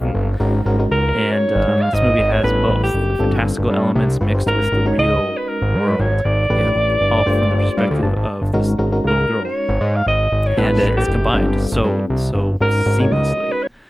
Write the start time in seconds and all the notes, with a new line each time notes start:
Already playing: B1 C4 G4 A4 F5
0.15 G1
0.40 G#1 G#3 C#4 D#4 F#4 A#4
0.66 G#1 G#3 C#4 D#4 F#4 A#4
0.79 G#3 C#4 D#4 F#4 A#4
0.91 C#2 A#4
1.31 C#5
1.55 G#1
1.68 G#2
1.82 F5
1.93 G#1 D#5
2.18 G#1
2.32 C#5
2.43 A1 G3 B3 C#4 E4 A4 B4
2.49 D4
2.69 A1
2.84 G4
2.94 F#1
3.19 G1 G3 C4 D4 F4 A4
3.58 G1
3.70 G2
3.95 C2 D4 G4
4.21 G1 F4 B4
4.34 G4 C5
4.46 G#1 G#3 C#4 D#4 F#4 A#4
4.72 G#1 G#3 C#4 D#4 F#4 A#4
4.85 G#3 C#4 D#4 F#4 A#4 C#5
4.98 C#2 D#5
5.37 B4
5.49 A#4
5.62 G#1
5.74 G#2
5.88 B4
6.00 G#1 C#5
6.25 G#1 D5
6.50 A1 A3 D4 E4 G4 B4
6.76 A1
7.01 G1
7.26 G1 A3 D4 F4 G4 C5
7.77 G2 F5
7.91 D2
8.03 G1 A5
8.16 G#1
8.42 G1
8.53 G#1 G#3 C#4 D#4 F#4 A#4
8.78 G#1 G#3 C#4 D#4 F#4 A#4
8.92 G#3 C#4 D#4 F#4 A#4
9.04 C#2 A#4
9.45 C#5
9.69 G#1
9.81 G#2
9.96 F5
10.07 G#1 D#5
10.32 G#1
10.47 C#5
10.57 A1 G3 B3 D4 E4 A4 B4
10.83 A1
10.97 G4
11.08 F#1
11.33 G1 G3 C4 D4 F4 A4
11.72 G1
11.84 G2
12.10 C2
12.35 G1
12.61 G#1 G#3 C#4 D#4 F#4 A#4
12.86 G#1 G#3 C#4 D#4 F#4 A#4
12.99 G#3 C#4 D#4 F#4 A#4 C#5
13.12 C#2 D#5
13.52 B4
13.63 C#5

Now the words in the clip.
Mm-hmm. And um, this movie has both the fantastical elements mixed with the real world, yeah. all from the perspective of this little girl, Yeah, and sure. it's combined so so seamlessly.